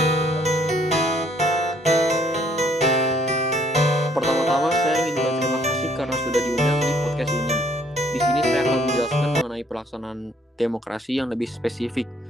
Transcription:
Already playing: D#3 B3 D#5
0.45 B4
0.69 F#4
0.91 E3 B3 G#4
1.39 F3 A4
1.85 E3 A3 B4
2.10 C5
2.34 G#3
2.58 B4
2.81 C3 C4 A4
3.28 G4
3.52 A4
3.75 D3 B3 C5
4.23 E3 A3
4.47 F3
4.71 F3 A4
4.95 B4
5.17 C3
5.42 C5
5.64 D5
6.12 C5
6.34 B4
6.58 D3 A4
6.82 B4
7.28 C5
7.49 D5
7.97 B4
8.20 F4
8.43 B2 E4
8.65 C3
8.88 G#4
9.11 D3
9.35 E3 A4

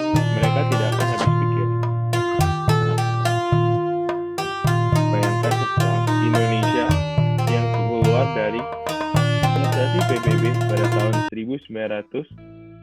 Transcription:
Already playing: C3 D#4
0.01 darbuka ka
0.13 A#2 D4, darbuka dum
0.41 A#2 C4, darbuka dum
0.72 D4
0.92 G4
0.99 F4, darbuka tek
1.13 darbuka ka
1.26 A#2, darbuka dum
1.83 darbuka tek
2.13 F4
2.39 F2 G4, darbuka dum
2.68 A#2 A4, darbuka dum
2.98 G4
3.25 F4
3.52 A#2, darbuka dum
4.09 darbuka tek
4.38 G4
4.51 darbuka ka
4.64 A#2 F4, darbuka dum
4.92 A#2 D#4, darbuka dum
5.23 F4
5.43 A4
5.51 G4
5.64 darbuka ka
5.77 A#2 F4, darbuka dum
6.07 D#4
6.34 F4, darbuka tek
6.63 D#4
6.89 F2 D4, darbuka dum
7.18 A#2, darbuka dum
7.38 C4
7.47 A#3
7.74 darbuka tek
7.88 darbuka ka
8.02 A#2 A#3, darbuka dum
8.31 darbuka ka
8.59 darbuka tek
8.72 darbuka ka
8.87 D#4, darbuka tek
9.01 darbuka ka
9.14 A#2 D4, darbuka dum
9.42 A#2 C4, darbuka dum
9.64 D#4
9.72 D4
9.99 F4, darbuka tek
10.09 F4
10.13 F4, darbuka ka
10.23 A#2 F4, darbuka dum
10.31 F4
10.38 F4
10.45 F4
10.54 F4
10.61 F4
10.69 F4
10.77 F4
10.84 F4, darbuka tek
10.92 F4
10.99 F4
11.13 D#4

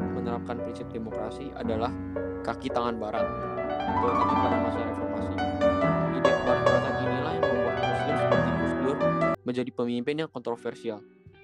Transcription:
Already playing: F#2
0.01 F#3
0.58 B4 D5
1.11 F#4 B4 D5
1.64 F#2
2.16 A#4 C#5
2.70 F#4 A#4 C#5
3.17 B1 D5
3.42 F#4
3.57 E5
3.64 D4
3.70 F#5
3.80 G5
3.87 F#2 A5
3.97 B5
4.03 C#6
4.08 D4 D6
4.15 C#6
4.21 B5
4.29 A5
4.33 F#2 G5
4.43 F#5
4.52 D4 E5
4.75 B4
4.97 D4
5.18 F#2
5.38 D4 F#5
5.61 F#2 D5
5.81 E1 E2 E5
6.06 E4
6.25 B3 C#5
6.47 B2 D5
6.66 B3 C#5
6.88 B2
7.06 B3 B4
7.30 G4
7.43 C#5
7.49 B3
7.55 D5
7.67 B2 E5
7.77 F#5
7.83 G5
7.90 B3 E5
7.99 F#5
8.09 B2 E5
8.19 D5
8.32 E1 E2 C#5
8.56 E4
8.79 C#4
9.01 E3 D5
9.21 C#4 E5

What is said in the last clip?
menerapkan prinsip demokrasi adalah kaki tangan barat, terutama pada masa reformasi. Ide kebarat-baratan inilah yang membuat muslim seperti Gus Dur menjadi pemimpin yang kontroversial.